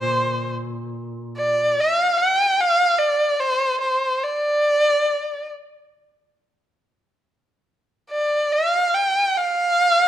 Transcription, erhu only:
0.00 0.52 C5 medium
1.37 1.81 D5 medium
1.80 2.19 F5 medium
2.17 2.62 G5 medium
2.61 3.00 F5 medium
2.98 3.41 D5 medium
3.40 3.80 C5 medium
3.81 4.25 C5 medium
4.23 5.50 D5 medium
8.10 8.54 D5 medium
8.53 8.96 F5 medium
8.94 9.38 G5 medium
9.37 10.07 F5 medium

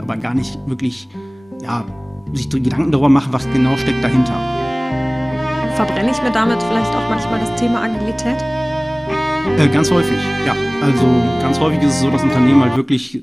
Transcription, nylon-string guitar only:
0.00 0.34 D3 medium
0.00 0.38 F3 soft
0.37 1.84 G2 medium
1.14 1.85 G3 soft
1.51 1.70 C4 soft
1.70 1.89 D4 soft
1.90 3.37 G2 medium
2.65 3.36 G3 soft
3.03 3.36 D4 soft
3.40 4.16 C3 medium
3.78 4.87 A#3 soft
4.16 6.43 D#3 soft
4.54 4.88 G4 soft
4.90 5.67 C3 medium
5.30 6.43 G#3 soft
6.04 6.43 C3 medium
6.43 7.55 A#2 medium
6.43 7.91 F3 medium
6.43 6.81 G#3 medium
6.43 7.91 D4 medium
6.43 7.91 G#4 medium
6.82 7.95 G#3 soft
7.18 7.56 G#2 soft
7.56 7.92 A#2 soft
7.92 8.69 C3 medium
8.32 9.41 C4 soft
8.68 9.44 D#3 medium
9.07 9.41 G4 medium
9.43 10.91 G2 medium
9.43 10.19 G3 medium
9.43 9.82 D4 soft
9.43 10.58 G4 medium
9.83 10.92 D4 medium
10.21 10.92 G3 soft
10.60 10.93 G4 medium
10.97 12.44 F2 medium
10.97 11.72 F3 medium
10.97 11.34 G#3 medium
10.97 12.45 D#4 medium
10.97 12.11 G#4 medium
11.35 12.49 G#3 soft
11.73 12.44 F3 medium
12.11 12.30 F4 medium
12.30 12.49 G#4 soft
12.48 12.76 G2 medium
12.48 12.76 G3 medium
12.48 12.76 B3 medium
12.48 12.76 D4 medium
12.48 12.76 F4 medium

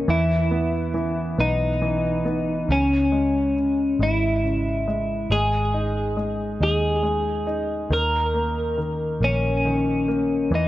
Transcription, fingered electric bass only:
0.08 1.35 E2 medium
1.38 2.65 B1 medium
2.69 3.95 C#2 medium
3.99 5.26 G#1 medium
5.30 6.56 G#1 medium
6.60 7.87 D#2 medium
7.90 9.17 D#2 medium
9.20 10.47 A#1 medium
10.51 10.67 E2 medium

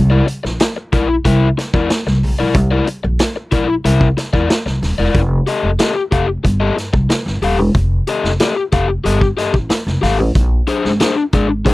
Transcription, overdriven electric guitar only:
0.10 0.25 E4 medium
0.10 0.26 A#4 medium
0.10 0.27 D5 loud
0.27 muted overdriven electric guitar stroke soft
0.44 muted overdriven electric guitar stroke medium
0.61 muted overdriven electric guitar stroke soft
0.76 muted overdriven electric guitar stroke soft
0.93 1.14 E4 medium
0.93 1.09 A#4 medium
0.93 1.08 D5 medium
1.09 muted overdriven electric guitar stroke medium
1.25 1.47 E4 medium
1.25 1.47 A#4 medium
1.25 1.47 E5 medium
1.58 muted overdriven electric guitar stroke soft
1.74 1.89 E4 medium
1.74 1.89 A#4 medium
1.74 1.90 D5 medium
1.90 muted overdriven electric guitar stroke soft
2.07 muted overdriven electric guitar stroke soft
2.39 2.54 E4 medium
2.39 2.55 A#4 medium
2.39 2.55 D5 medium
2.55 muted overdriven electric guitar stroke soft
2.71 2.86 E4 medium
2.71 2.87 A#4 medium
2.71 2.87 D5 medium
2.88 muted overdriven electric guitar stroke soft
3.04 muted overdriven electric guitar stroke soft
3.20 muted overdriven electric guitar stroke soft
3.36 muted overdriven electric guitar stroke soft
3.52 3.73 E4 medium
3.52 3.68 A#4 medium
3.52 3.67 D5 loud
3.68 muted overdriven electric guitar stroke soft
3.85 4.06 E4 medium
3.85 4.07 A#4 medium
3.85 4.07 E5 medium
4.17 muted overdriven electric guitar stroke soft
4.33 4.48 E4 medium
4.33 4.49 A#4 medium
4.33 4.50 D5 medium
4.50 muted overdriven electric guitar stroke soft
4.66 muted overdriven electric guitar stroke soft
4.98 5.21 E4 medium
4.98 5.20 A#4 medium
4.98 5.20 D5 medium
5.47 5.69 G4 medium
5.47 5.69 A4 medium
5.47 5.69 D#5 medium
5.79 6.01 G4 medium
5.79 5.95 A4 medium
5.79 5.94 D#5 loud
5.95 muted overdriven electric guitar stroke soft
6.11 6.29 G4 medium
6.11 6.27 A4 medium
6.11 6.28 F5 medium
6.28 muted overdriven electric guitar stroke soft
6.44 muted overdriven electric guitar stroke soft
6.60 6.76 G4 medium
6.60 6.76 A4 medium
6.60 6.76 D#5 medium
6.77 muted overdriven electric guitar stroke soft
6.93 muted overdriven electric guitar stroke soft
7.10 muted overdriven electric guitar stroke soft
7.42 7.59 G4 medium
7.42 7.59 A4 medium
7.42 7.59 F5 medium
7.59 muted overdriven electric guitar stroke soft
8.08 8.29 G4 medium
8.08 8.30 A4 medium
8.08 8.30 D#5 medium
8.40 8.62 G4 medium
8.40 8.56 A4 medium
8.40 8.55 D#5 medium
8.56 muted overdriven electric guitar stroke medium
8.72 8.89 G4 medium
8.72 8.89 A4 medium
8.72 8.89 F5 medium
8.89 muted overdriven electric guitar stroke soft
9.04 9.26 G4 medium
9.04 9.21 A4 medium
9.04 9.20 D#5 medium
9.21 muted overdriven electric guitar stroke soft
9.37 9.54 G4 medium
9.37 9.54 A4 medium
9.37 9.53 D#5 medium
9.54 muted overdriven electric guitar stroke medium
9.70 muted overdriven electric guitar stroke soft
10.02 10.19 G4 medium
10.02 10.19 A4 medium
10.02 10.19 F5 medium
10.19 muted overdriven electric guitar stroke soft
10.67 10.89 D4 medium
10.67 10.89 G#4 medium
10.67 10.90 C5 loud
11.00 11.22 D4 medium
11.00 11.17 G#4 medium
11.00 11.16 C5 loud
11.17 muted overdriven electric guitar stroke soft
11.33 11.50 D4 medium
11.33 11.49 G#4 medium
11.33 11.49 D5 medium
11.49 muted overdriven electric guitar stroke soft
11.65 11.73 D4 medium
11.65 11.73 G#4 medium
11.65 11.73 C5 medium

